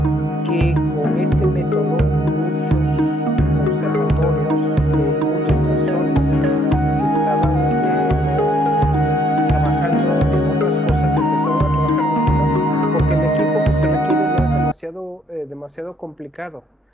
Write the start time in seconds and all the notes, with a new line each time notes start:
Already playing: D#3 G#3 C#4 F#4 A#4 D#5 F#5
0.05 D#4
0.49 D#4
0.61 low conga
0.76 D#4
1.03 D#3 G#3 A#3 C#4 F#4
1.32 low conga
1.44 F#4
1.72 G#4
1.99 A#4, low conga
2.27 D#4
2.71 D#4, low conga
2.99 D#4
3.27 A#3
3.37 D#3 G#3 C#4 F#4, low conga
3.66 F#4
3.80 D#3 G#3 C#4
3.85 F#4
3.95 G#4
4.10 low conga
4.22 A#4
4.50 D#4
4.77 low conga
4.93 D#4
5.21 D#4
5.47 D#3 G#3 A#3 C#4, low conga
5.51 F#4
5.88 C#5
6.16 C#4, low conga
6.31 D#3 G#3 C#4 F#4
6.42 D#3 G#3 C#4 F#4 C#5
6.71 D#4 F#5, low conga
7.00 G#5
7.15 D#4
7.43 D#4, low conga
7.55 F#5
7.71 A#3
7.81 D#3 G#3 C#4 F#4
8.10 F#4, low conga
8.24 D#3 G#3 C#4 F#4
8.38 G#4 G#5
8.66 A#4
8.82 low conga
8.94 D#4 F#5
9.38 D#4
9.50 low conga
9.65 D#4
9.78 F#5
9.82 F5
9.91 D#3 G#3 A#3 C#4
9.95 F#4
10.07 C#5
10.21 low conga
10.33 F#4
10.61 G#4
10.89 A#4 F#5, low conga
11.17 D#4 C6
11.21 A#5
11.45 C6 C#6
11.60 D#4, low conga
11.88 D#4
12.00 A#5
12.16 A#3
12.26 D#3 G#3 C#4 F#4, low conga
12.55 F#4
12.69 D#3 G#3 C#4 F#4
12.83 G#4
12.99 low conga
13.10 A#4 D#5
13.39 D#4
13.66 low conga
13.83 D#4
13.94 F#5
14.10 D#4
14.38 A#3, low conga
14.50 F#5